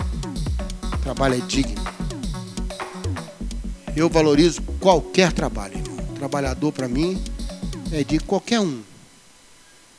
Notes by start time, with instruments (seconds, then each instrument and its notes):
0.12 fm bass F#1, mid tom, tambourine
0.23 synth pluck F#3, closed hi-hat, high tom
0.36 fm bass F#1, mid tom, tambourine
0.46 kick, tambourine
0.59 fm bass E1, synth pluck F#3, tambourine, percussion blips
0.70 closed hi-hat
0.83 fm bass F#1, synth pluck F#3, tambourine
0.93 fm bass C#2, kick, clap, tambourine
1.06 high tom, tambourine, percussion blips
1.17 fm bass F#1, synth pluck F#3, closed hi-hat
1.29 clap, tambourine
1.40 synth pluck F#3, tambourine
1.53 fm bass F#1, high tom, tambourine
1.63 fm bass F#1, closed hi-hat, percussion blips
1.76 fm bass F#1, synth pluck F#3, closed hi-hat, tambourine
1.87 clap, tambourine
2.00 fm bass F#1, synth pluck F#3, mid tom, tambourine
2.10 closed hi-hat, high tom, percussion blips
2.23 fm bass F#1, closed hi-hat, mid tom, tambourine
2.34 synth pluck F#3, tambourine
2.47 tambourine
2.57 fm bass F#1, synth pluck F#3, closed hi-hat
2.70 tambourine, percussion blips
2.81 synth pluck F#4, clap, tambourine
2.93 synth pluck F#3, tambourine
3.04 fm bass F#2, closed hi-hat, high tom
3.17 synth pluck E3, clap, tambourine, percussion blips
3.28 synth texture C#4 C#5, percussion blips
3.40 fm bass F#1, synth pluck F#3
3.51 fm bass F#1, closed hi-hat
3.64 fm bass F#1, synth pluck F#3
3.87 fm bass F#1, mid tom, percussion blips
3.98 synth pluck F#3, closed hi-hat, high tom
4.11 fm bass F#1, mid tom
4.21 synth pluck F#3
4.34 fm bass E1, percussion blips
4.45 closed hi-hat
4.58 fm bass F#1, synth pluck F#3
4.68 fm bass C#2
4.81 synth pluck F#3, high tom
4.92 fm bass F#1, soft synth lead F#4, closed hi-hat, percussion blips
5.05 soft synth lead F#4
5.15 synth pluck F#3
5.28 fm bass F#1
5.38 fm bass F#1, synth pluck F#3, closed hi-hat, percussion blips
5.52 fm bass F#1
5.75 fm bass F#1, synth pluck F#3, soft synth lead F#4, mid tom
5.85 closed hi-hat, high tom
5.98 fm bass F#1, synth pluck F#3, mid tom, percussion blips
6.09 soft synth lead E4
6.22 soft synth lead E4
6.32 synth pluck F#3, closed hi-hat
6.45 fm bass C#2, percussion blips
6.56 synth pluck F#3
6.79 closed hi-hat, high tom
6.92 fm bass F#1, synth pluck F#3
7.02 tambourine, percussion blips
7.15 fm bass F#1, synth pluck F#3, tambourine
7.26 fm bass F#1, closed hi-hat
7.39 fm bass F#1, tambourine
7.49 synth pluck F#3, tambourine, percussion blips
7.62 fm bass F#1, mid tom, tambourine
7.73 synth pluck F#3, closed hi-hat, high tom
7.85 fm bass F#1, mid tom, tambourine
7.96 tambourine
8.09 fm bass E1, synth pluck F#3, tambourine, percussion blips
8.20 closed hi-hat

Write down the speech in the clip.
O trabalho é digno. Eu valorizo qualquer trabalho, irmão. Trabalhador para mim é de qualquer um.